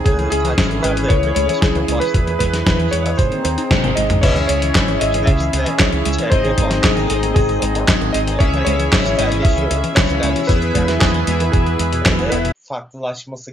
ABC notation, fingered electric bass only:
X:1
M:4/4
L:1/16
Q:1/4=115
K:C#m
V:1 name="Fingered electric bass" clef=bass
C,,2 C,,2 G,,,2 G,,,2 C,,2 C,, z C,, C,, C,, z | E,,2 E,,2 E,,2 E,,2 G,,, z D,, z G,,, G,,, G,,,2 | C,,2 C,,2 z2 G,,,2 C,,2 C,, z C,, C,, C,, z | G,,,2 G,,,2 G,,,2 G,,,2 G,,,2 G,,,2 G,,, G,,, G,,,2 |
C,,2 C,,2 G,,,2 G,,,2 C,,2 C,, z C,, C,, C,, z | E,,2 E,,2 E,,2 E,,2 E,,2 E,,2 E,, E,,, E,,,2 |]